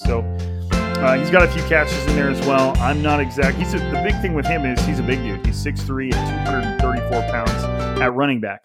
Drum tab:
CC |----------------|x---------------|----------------|
HH |----p-------p---|----p-------p---|----p-------p---|
SD |o-o-o-o-oo-oo-oo|o-o-o-o-o-o-o-o-|o-o-o-o-o-o-o-o-|
BD |o---o---o---o---|o---o---o---o---|o---o---o---o---|